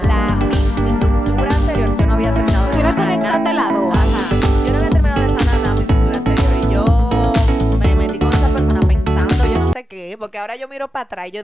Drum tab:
CC |----------------|----------------|x---------------|----------------|
HH |x-xxx-xxx-xxx-xx|x-xxx-ox--------|x-xxx-xxx-xxx-xx|x-xxx-xxx-xxx-xx|
CP |----------------|----------------|----x-------x---|----x-------x---|
SD |----o-------o---|----o-----------|----o-------o---|----o-------o---|
BD |o---o---o---o---|o---o-----------|o---o---o---o---|o---o---o---o---|

CC |----------------|
HH |x-xxx-xxx-xxx-xx|
CP |----x-------x---|
SD |----o-------o---|
BD |o---o---o---o---|